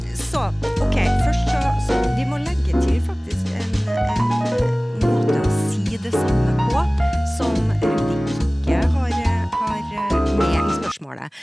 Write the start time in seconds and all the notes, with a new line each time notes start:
Already playing: A#1
0.19 snare, ride
0.34 G#1, ride
0.62 A#4, snare
0.76 F#1 D#5, hi-hat pedal, ride
1.04 F#5, snare, ride
1.19 A#1 F5, ride
1.47 F#5, snare
1.61 G#1 G#5, hi-hat pedal, ride
1.89 F#3 B3 F4 A#4 F#5, snare, ride
2.03 B1, ride
2.46 C#2, hi-hat pedal, ride
2.73 C#3 F#3 B3 F4
2.88 D#2, ride
3.31 F#2, hi-hat pedal, ride
3.45 snare
3.59 snare
3.73 G#2, snare, ride
3.87 D#5
3.97 F#5
4.01 kick
4.09 A#5
4.16 A#2 B5, hi-hat pedal, ride
4.30 G#5, snare
4.40 D#5
4.45 snare
4.52 B4
4.58 B2 A#4, ride
5.01 A#2 D3 G3 C4 F4, hi-hat pedal, ride
5.28 D#3 G#3 C#4 F#4, ride
5.44 G#2, ride
5.86 F#2, hi-hat pedal, ride
6.13 D#3 G#3 C#4 F#4, ride
6.28 B1, ride
6.59 A#5
6.70 C#2 G#5, hi-hat pedal, ride
6.98 F5, kick, ride
7.13 D#2, ride
7.40 C#3 F3 B3 E4, snare
7.55 G#1, hi-hat pedal, ride
7.82 D#3 G#3 C#4 F4, muted upright bass stroke, ride
7.97 A#1, ride
8.26 snare
8.40 C#2, hi-hat pedal, ride
8.67 C#3 F3 B3 E4, kick, ride
8.82 D#2, ride
9.10 G#5, snare
9.25 F2 A#5, hi-hat pedal, ride
9.52 B5, muted upright bass stroke, ride
9.67 D#2 A#5, ride
9.95 B5, muted upright bass stroke
10.10 C#2 D3 G3 C4 E4 D#6, hi-hat pedal, ride
10.25 snare
10.38 D#3 G#3 C#4 F4 E6, snare
10.52 D#2, ride
10.57 D#6
10.68 E6, snare
10.82 snare
10.86 D#6